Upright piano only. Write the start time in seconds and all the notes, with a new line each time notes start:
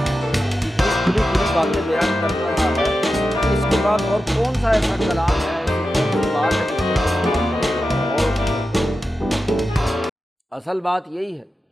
1.62 G3 A#3 D4 E4 A4
3.13 G3 C4 D4 D#4 A4
3.42 G3 A#3 D4 E4 A4
3.69 G3 A#3 D4 E4 G4
4.99 G3 A#3 D4 E4 A4
6.12 G3 C4 D4 D#4 A4
7.23 F#3 A3 C4 D#4 G#4
8.73 G3 A#3 D4 E4 A4
9.20 G3 B3 D4 E4 G4
9.48 G3 A3 C#4 E4 A4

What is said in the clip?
اتنی کھلی کھلی باتیں بیان کر رہا ہے، اس کے بعد اور کون سا ایسا کلام ہے، ایسی کون سی بات ہے جس پر تم ایمان لاؤ گے؟ غور غور و فکر کرو۔ اصل بات یہی ہے